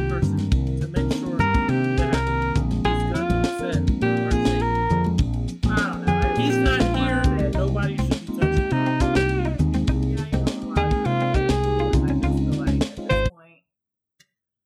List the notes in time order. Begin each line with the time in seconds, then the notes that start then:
Already playing: C2 D#3 A#3 C4 D4 F4 G4
0.09 ride
0.22 G2 D#3 A#3 C4 D4 A#4, hi-hat pedal, low conga
0.37 snare, ride, high conga
0.52 C2, kick, ride
0.67 ride
0.81 hi-hat pedal, low conga
0.96 C2 D#3 A#3 C4 D4 A#4, snare, ride, high conga
1.11 snare, ride
1.26 muted fretless electric bass stroke, ride
1.39 G2 A#4, hi-hat pedal, low conga
1.53 D#3 A#3 C4 D4 G4, kick, ride, high conga
1.68 C3 G4, ride
1.84 ride
1.98 G#4, kick, snare, hi-hat pedal
2.13 C2 A#4, snare, ride
2.26 D#3 A#3 C4 D4 G4, ride
2.42 ride
2.56 A#1 F3 A#3 C4 D4 G#4, kick, hi-hat pedal, low conga
2.71 snare, ride, high conga
2.84 A#1 G#4, ride
3.00 ride
3.14 F4, hi-hat pedal, low conga
3.29 A#1, ride, high conga
3.44 snare, ride
3.58 F3 A#3 C4 D4 A#4, muted fretless electric bass stroke, ride
3.72 F2, hi-hat pedal, low conga
3.87 kick, ride, high conga
4.01 A#2 G4, ride
4.17 ride
4.31 F3 A#3 C4 D4 F4 G#4, kick, hi-hat pedal
4.45 A#1, snare, ride
4.60 A#4, ride
4.75 ride
4.89 F2 F3 A#3 C4 D4 G#4, hi-hat pedal, low conga
5.04 ride, high conga
5.18 A#1, kick, ride, low conga
5.33 ride
5.48 hi-hat pedal
5.63 A#1 F3 A#3 C4 D4 G#4, kick, snare, ride, high conga
5.77 snare, ride
5.93 muted fretless electric bass stroke, ride
6.07 F2 G#4, hi-hat pedal, high conga, low conga
6.22 F3 A#3 C4 D4 G4, kick, ride, high conga
6.35 A#2, ride
6.50 G4, ride
6.65 kick, snare, hi-hat pedal
6.79 A#1 F4, snare, ride, high conga
6.94 F3 A#3 C4 D4 A#4, snare, ride
7.09 ride
7.23 D2 G#3 A#3 C4 D#4 G4, kick, hi-hat pedal, low conga
7.39 C2, ride, high conga
7.53 C2 D#4, ride
7.68 ride
7.82 hi-hat pedal, low conga
7.98 C2 C4, snare, ride, high conga
8.11 snare, ride
8.27 G#3 A#3 C4 D#4 F4, muted fretless electric bass stroke, ride
8.41 D#2 D#4 G4, hi-hat pedal, low conga
8.56 kick, ride, high conga
8.71 C3 D#4, ride
8.86 C4, ride
9.00 G#3 A#3 C4 D4 D#4 F4 G4, kick, snare, hi-hat pedal
9.15 C2 G4, snare, ride, high conga
9.29 ride
9.45 D#4, ride
9.58 D#2 G#3 A#3 C4 D#4 G#4, hi-hat pedal, low conga
9.73 C4, snare, ride, high conga
9.87 C2 D#4, kick, ride
10.03 ride
10.17 snare, hi-hat pedal, low conga
10.32 C2 G#3 A#3 C4 D#4 G4, snare, ride, high conga
10.47 snare, ride
10.62 muted fretless electric bass stroke, ride
10.75 D#2 D#4 G#4, hi-hat pedal, low conga
10.91 G#3 A#3 C4 D#4 A#4, kick, ride, high conga
11.05 C3 F4, ride
11.20 C4, ride
11.34 D#4 G4, kick, hi-hat pedal
11.49 C2 G#4, snare, ride, high conga
11.63 G#3 A#3 C4 D#4 G4, ride
11.79 F4, ride
11.93 C#2 G#3 C4 C#4 D#4 F4, kick, hi-hat pedal, low conga
12.08 C#4, ride, high conga
12.23 C#2 F4, ride
12.37 ride
12.52 snare, hi-hat pedal, low conga
12.67 C#2 C#4, snare, ride, high conga
12.81 snare, ride
12.97 G#3 C4 C#4 D#4 F4, muted fretless electric bass stroke, ride
13.10 G#1 F4 C5, hi-hat pedal, low conga
13.25 kick, ride, high conga